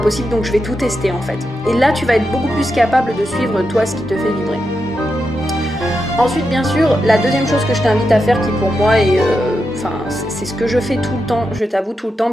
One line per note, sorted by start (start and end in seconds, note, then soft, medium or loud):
0.00 1.62 C2 soft
0.00 0.55 C3 medium
0.00 0.79 C3 soft
0.00 1.62 C3 soft
0.00 1.66 G3 soft
0.00 2.45 D#4 soft
0.00 0.16 A#4 medium
0.00 0.14 D#6 soft
0.05 0.16 G3 soft
0.05 0.16 C4 soft
0.15 0.27 D#3 soft
0.15 0.37 G3 soft
0.15 0.57 C4 soft
0.15 0.27 D#4 soft
0.15 0.38 G4 medium
0.27 0.38 G3 soft
0.27 0.38 C4 soft
0.36 0.48 D#3 soft
0.36 0.58 A#3 medium
0.36 1.22 D#4 soft
0.36 0.48 D#4 soft
0.36 0.59 A#4 medium
0.48 0.59 G3 soft
0.48 0.59 C4 soft
0.59 0.70 D#3 soft
0.59 0.80 G#3 soft
0.59 0.70 D#4 soft
0.59 0.81 G#4 medium
0.70 0.81 G3 soft
0.70 0.81 C4 soft
0.79 1.67 C3 soft
0.79 0.91 D#3 soft
0.79 0.95 G3 soft
0.79 1.63 G3 medium
0.79 0.90 D#4 soft
0.79 0.95 G4 soft
0.79 1.63 G4 medium
0.79 0.95 C6 soft
0.79 1.00 D#6 soft
0.92 1.02 G3 soft
0.92 1.02 C4 soft
1.01 1.13 D#3 soft
1.01 1.67 G3 soft
1.01 1.13 D#4 soft
1.13 1.23 G3 soft
1.13 1.23 C4 soft
1.23 1.33 D#3 soft
1.23 2.50 D#4 soft
1.23 1.33 D#4 soft
1.35 1.45 G3 soft
1.35 1.45 C4 soft
1.44 1.55 D#3 soft
1.44 2.51 C4 soft
1.44 1.55 D#4 soft
1.55 1.65 G3 soft
1.55 1.65 C4 soft
1.64 3.29 F1 soft
1.64 3.28 F2 medium
1.64 2.47 F2 medium
1.64 1.76 F3 soft
1.64 1.80 G#3 soft
1.64 3.32 G#3 soft
1.64 2.07 C4 medium
1.64 1.76 D#4 soft
1.64 1.79 F4 medium
1.64 2.07 C5 medium
1.64 1.79 C6 soft
1.64 1.84 D#6 soft
1.77 1.87 G#3 soft
1.77 1.87 F4 soft
1.86 2.26 C3 soft
1.86 1.97 F3 soft
1.86 1.97 D#4 soft
1.97 2.07 G#3 soft
1.97 2.08 F4 soft
2.06 2.18 F3 soft
2.06 2.17 D#4 soft
2.06 3.33 F4 soft
2.06 2.48 G4 medium
2.06 2.48 G5 medium
2.18 2.28 G#3 soft
2.18 2.28 F4 soft
2.27 2.50 C3 soft
2.27 2.39 F3 soft
2.27 2.39 D#4 soft
2.40 2.50 G#3 soft
2.40 2.49 F4 soft
2.47 3.33 F2 medium
2.47 2.63 G#3 medium
2.47 2.59 A#3 soft
2.47 2.59 D4 soft
2.47 2.63 F4 medium
2.47 2.89 F4 medium
2.47 2.91 F5 medium
2.47 2.62 A#5 medium
2.47 2.68 D6 medium
2.59 2.70 G#3 soft
2.59 2.70 F4 soft
2.69 3.09 F3 soft
2.69 2.81 A#3 soft
2.69 2.80 D4 soft
2.81 2.91 G#3 soft
2.81 2.91 F4 soft
2.90 3.01 A#3 soft
2.90 3.11 C4 medium
2.90 3.01 D4 soft
2.90 3.34 G#4 soft
2.90 3.11 C5 medium
3.01 3.11 G#3 soft
3.01 3.11 F4 soft
3.11 3.33 F3 soft
3.11 3.22 A#3 soft
3.11 3.31 D4 medium
3.11 3.22 D4 soft
3.11 3.32 D5 medium
3.23 3.33 G#3 soft
3.23 3.33 F4 soft
3.31 4.95 G1 medium
3.31 4.13 G2 medium
3.31 3.90 G2 medium
3.31 4.95 G2 medium
3.31 3.46 G3 medium
3.31 4.95 G3 medium
3.31 3.42 A#3 medium
3.31 3.52 C4 medium
3.31 4.97 D#4 medium
3.31 3.42 D#4 soft
3.31 3.47 D#4 medium
3.31 3.40 C5 medium
3.31 3.47 A#5 medium
3.31 3.51 D#6 medium
3.42 3.52 G3 soft
3.42 3.53 G4 soft
3.52 3.93 G3 soft
3.52 3.73 A#3 medium
3.52 3.63 A#3 soft
3.52 3.63 D#4 soft
3.52 3.73 A#4 medium
3.63 3.74 G3 soft
3.63 3.73 G4 soft
3.72 3.83 A#3 soft
3.72 3.93 D4 medium
3.72 3.83 D#4 medium
3.72 4.55 G4 soft
3.72 3.81 D5 medium
3.83 3.94 G3 soft
3.83 3.94 G4 soft
3.93 4.75 G3 soft
3.93 4.04 A#3 soft
3.93 4.14 C4 medium
3.93 4.04 D#4 soft
3.93 4.02 C5 medium
4.04 4.15 G3 soft
4.04 4.15 G4 soft
4.14 4.99 G2 medium
4.14 4.30 G3 medium
4.14 4.96 A#3 medium
4.14 4.24 A#3 medium
4.14 4.24 D#4 medium
4.14 4.30 D#4 medium
4.14 4.96 A#4 medium
4.14 4.30 A#5 medium
4.14 4.34 D#6 medium
4.25 4.35 G3 soft
4.25 4.36 G4 soft
4.35 4.46 A#3 medium
4.35 4.99 A#3 soft
4.35 4.46 D#4 soft
4.45 4.56 G3 soft
4.45 4.56 G4 soft
4.55 4.66 A#3 soft
4.55 4.66 D#4 soft
4.55 5.38 G4 medium
4.66 4.77 G3 soft
4.66 4.77 G4 soft
4.76 5.82 G3 soft
4.76 4.87 A#3 medium
4.76 4.88 D#4 medium
4.87 4.98 G3 soft
4.87 4.98 G4 medium
4.97 5.81 D#2 medium
4.97 5.07 D#3 medium
4.97 5.82 D#3 medium
4.97 5.12 G3 medium
4.97 5.63 G3 medium
4.97 5.39 C4 medium
4.97 5.12 D#4 medium
4.97 5.07 D#4 medium
4.97 5.63 D#4 medium
4.97 5.40 C5 medium
4.97 5.12 G5 medium
4.97 5.17 D#6 medium
5.08 5.19 G3 soft
5.08 5.19 C4 soft
5.18 5.29 D#3 medium
5.18 5.29 D#4 medium
5.18 5.58 D#4 soft
5.29 5.39 G3 soft
5.29 5.39 C4 medium
5.39 5.49 D#3 medium
5.39 5.49 D#4 medium
5.39 5.81 G4 medium
5.39 5.83 G4 medium
5.39 5.80 G5 medium
5.50 5.60 G3 medium
5.50 5.60 C4 medium
5.59 5.70 D#3 medium
5.59 5.70 D#4 soft
5.59 5.82 D#4 soft
5.70 5.81 G3 medium
5.70 5.81 C4 medium
5.80 6.62 F1 medium
5.80 6.62 F2 medium
5.80 6.66 F2 medium
5.80 7.44 F3 medium
5.80 5.95 F3 medium
5.80 5.90 F3 medium
5.80 6.60 C#4 medium
5.80 5.90 C#4 medium
5.80 5.95 F4 medium
5.80 6.22 F4 medium
5.80 6.21 F5 loud
5.80 5.96 G#5 medium
5.80 6.00 C#6 medium
5.90 6.01 G#3 medium
5.90 6.01 F4 medium
6.01 6.12 F3 medium
6.01 6.42 F3 soft
6.01 6.11 C#4 medium
6.10 6.21 G#3 medium
6.10 6.21 F4 medium
6.21 6.32 F3 medium
6.21 6.42 C4 medium
6.21 6.32 C#4 medium
6.21 7.05 F4 medium
6.21 6.43 C5 loud
6.32 6.43 G#3 medium
6.32 6.43 F4 medium
6.42 7.50 F3 medium
6.42 6.54 F3 medium
6.42 6.64 C#4 medium
6.42 6.54 C#4 medium
6.42 6.64 C#5 medium
6.54 6.64 G#3 medium
6.54 6.65 F4 medium
6.62 7.46 G1 medium
6.62 7.23 G2 medium
6.62 7.50 G2 medium
6.62 7.47 G2 medium
6.62 6.79 F3 medium
6.62 6.75 G3 medium
6.62 7.06 B3 medium
6.62 7.43 D4 medium
6.62 6.79 D4 medium
6.62 6.75 D4 medium
6.62 7.05 B4 medium
6.62 6.79 G5 medium
6.62 6.84 D6 medium
6.74 6.85 F3 medium
6.74 6.85 B3 medium
6.85 7.27 D3 medium
6.85 6.96 G3 medium
6.85 6.96 D4 medium
6.96 7.07 F3 medium
6.96 7.07 B3 medium
7.06 7.16 G3 medium
7.06 7.16 D4 medium
7.06 7.48 F4 medium
7.06 7.50 F4 medium
7.06 7.47 F5 loud
7.17 7.28 F3 medium
7.17 7.28 B3 medium
7.27 7.50 D3 medium
7.27 7.38 G3 medium
7.27 7.38 D4 medium
7.38 7.48 F3 medium
7.38 7.48 B3 medium
7.45 8.32 G#1 medium
7.45 8.32 G#2 medium
7.45 8.35 G#2 medium
7.45 7.58 D#3 medium
7.45 7.63 D#3 medium
7.45 9.14 G#3 medium
7.45 8.29 C4 medium
7.45 7.58 C4 medium
7.45 7.61 D#4 medium
7.45 7.89 D#4 medium
7.45 7.91 D#5 loud
7.45 7.64 G#5 medium
7.45 7.68 C6 medium
7.57 7.69 G#3 medium
7.57 7.69 D#4 medium
7.69 7.80 D#3 medium
7.69 8.11 D#3 medium
7.69 7.80 C4 medium
7.79 7.91 G#3 medium
7.79 7.90 D#4 medium
7.90 8.01 D#3 medium
7.90 8.11 A#3 medium
7.90 8.01 C4 medium
7.90 8.35 D#4 medium
7.90 8.12 A#4 loud
8.00 8.12 G#3 medium
8.00 8.12 D#4 medium
8.11 8.35 D#3 medium
8.11 8.23 D#3 medium
8.11 8.31 C4 medium
8.11 8.23 C4 medium
8.11 8.32 C5 medium
8.23 8.34 G#3 medium
8.23 8.33 D#4 medium
8.32 9.18 F1 medium
8.32 9.18 F2 medium
8.32 9.20 F2 medium
8.32 8.43 F3 medium
8.32 8.48 F3 medium
8.32 8.75 C4 medium
8.32 8.48 D4 medium
8.32 8.43 D4 medium
8.32 9.15 D4 medium
8.32 8.75 C5 medium
8.32 8.49 G#5 medium
8.32 8.53 D6 medium
8.44 8.55 G#3 soft
8.44 8.55 C4 medium
8.54 8.96 C3 soft
8.54 8.65 F3 medium
8.54 8.65 D4 medium
8.65 8.76 G#3 medium
8.65 8.76 C4 medium
8.75 8.86 F3 medium
8.75 9.20 D4 medium
8.75 8.86 D4 medium
8.75 9.18 G4 medium
8.75 9.18 G5 loud
8.86 8.97 G#3 medium
8.86 8.97 C4 medium
8.97 9.20 C3 soft
8.97 9.08 F3 soft
8.97 9.08 D4 soft
9.08 9.19 G#3 soft
9.08 9.19 C4 soft
9.17 10.04 F#1 medium
9.17 10.04 F#2 medium
9.17 10.08 F#2 medium
9.17 9.33 F#3 medium
9.17 9.29 F#3 medium
9.17 10.02 A3 medium
9.17 9.32 D#4 medium
9.17 9.28 D#4 medium
9.17 10.02 D#4 medium
9.17 9.40 F#4 medium
9.17 9.40 F#5 medium
9.17 9.33 A5 medium
9.17 9.39 C6 medium
9.28 9.40 A3 soft
9.28 9.40 C4 soft
9.39 9.82 F#3 soft
9.39 9.51 F#3 soft
9.39 9.48 A3 medium
9.39 9.51 D#4 soft
9.39 9.61 A4 medium
9.51 9.62 A3 soft
9.51 9.62 C4 soft
9.60 9.72 F#3 soft
9.60 9.83 B3 medium
9.60 10.08 D#4 soft
9.60 9.72 D#4 soft
9.60 9.83 B4 medium
9.73 9.84 A3 soft
9.73 9.84 C4 soft
9.82 10.08 F#3 soft
9.82 9.95 F#3 soft
9.82 10.04 A3 medium
9.82 9.95 D#4 soft
9.82 10.04 A4 medium
9.96 10.07 A3 soft
9.96 10.07 C4 soft
10.05 11.59 G1 medium
10.05 10.95 G2 medium
10.05 11.59 G2 medium
10.05 10.11 G2 soft
10.05 10.22 D3 medium
10.05 10.17 G3 soft
10.05 10.50 A3 medium
10.05 11.59 B3 medium
10.05 11.59 D4 medium
10.05 10.22 D4 soft
10.05 10.17 D4 soft
10.05 10.50 A4 medium
10.05 10.21 G5 medium
10.05 10.27 B5 medium
10.12 10.19 G2 soft
10.18 10.29 B3 soft
10.18 10.29 G4 soft
10.28 10.35 G2 soft
10.28 10.73 D3 soft
10.28 10.40 G3 soft
10.28 10.40 D4 soft
10.37 10.43 G2 soft
10.37 10.51 B3 soft
10.37 10.51 G4 soft
10.45 10.52 G2 soft
10.50 10.59 G2 soft
10.50 10.62 G3 soft
10.50 11.59 G3 soft
10.50 10.62 D4 soft
10.50 11.40 D4 soft
10.50 11.59 G4 medium
10.61 10.67 G2 soft
10.61 10.73 B3 soft
10.61 10.73 G4 soft
10.69 10.76 G2 soft
10.69 10.84 G3 soft
10.69 10.84 D4 soft
10.74 10.84 G2 soft
10.74 11.59 D3 soft
10.84 10.92 G2 soft
10.84 10.96 B3 soft
10.84 10.96 G4 soft
10.93 11.00 G2 soft
10.93 11.59 G2 soft
10.93 11.12 D3 medium
10.93 11.06 G3 soft
10.93 11.11 D4 soft
10.93 11.06 D4 soft
10.93 11.12 G5 medium
10.93 11.17 B5 soft
11.02 11.08 G2 soft
11.08 11.16 G2 medium
11.08 11.19 B3 soft
11.08 11.19 G4 soft
11.17 11.24 G2 medium
11.17 11.59 G3 soft
11.17 11.31 G3 soft
11.17 11.30 D4 soft
11.25 11.32 G2 medium
11.31 11.40 G2 medium
11.31 11.42 B3 soft
11.31 11.42 G4 soft
11.41 11.47 G2 medium
11.41 11.53 G3 soft
11.41 11.59 D4 soft
11.41 11.52 D4 soft
11.49 11.56 G2 medium
11.54 11.59 B3 soft
11.54 11.59 G4 soft